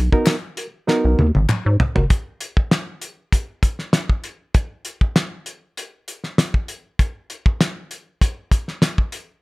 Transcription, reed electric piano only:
0.12 0.34 B3 medium
0.12 0.34 D#4 medium
0.12 0.35 F#4 medium
0.12 0.35 A#4 medium
0.57 0.65 F#4 soft
0.57 0.66 A#4 soft
0.87 1.25 B3 medium
0.87 1.25 D#4 medium
0.87 1.26 F#4 medium
0.87 1.26 A#4 medium
1.65 1.72 F#4 soft
1.65 1.73 C#5 soft
1.95 2.03 F#4 medium
1.95 2.03 A#4 medium

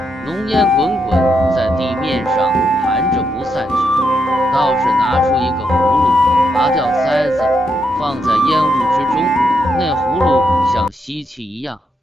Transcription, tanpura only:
0.00 0.38 C2 medium
0.00 0.96 G2 medium
0.00 1.68 C3 medium
0.39 2.83 C2 medium
0.96 1.10 G2 medium
1.10 3.40 G2 medium
1.68 2.26 C3 medium
2.26 3.95 C3 medium
2.83 5.09 C2 medium
3.40 5.65 G2 medium
3.95 4.53 C3 medium
4.53 6.21 C3 medium
5.09 7.32 C2 medium
5.66 7.89 G2 medium
6.21 6.76 C3 medium
6.76 8.44 C3 medium
7.33 9.57 C2 medium
7.89 10.13 G2 medium
8.44 9.01 C3 medium
9.01 10.69 C3 medium
9.57 10.88 C2 medium
10.13 10.88 G2 medium
10.69 10.88 C3 medium

